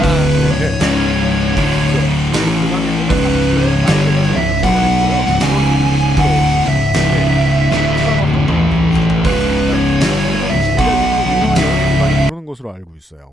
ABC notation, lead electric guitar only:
X:1
M:4/4
L:1/8
Q:"Swing" 1/4=78
K:C#m
V:1 name="Lead electric guitar"
B c4 z3 | B c2 e f2 g2 | f e4 z3 | B c2 e f2 e2 |]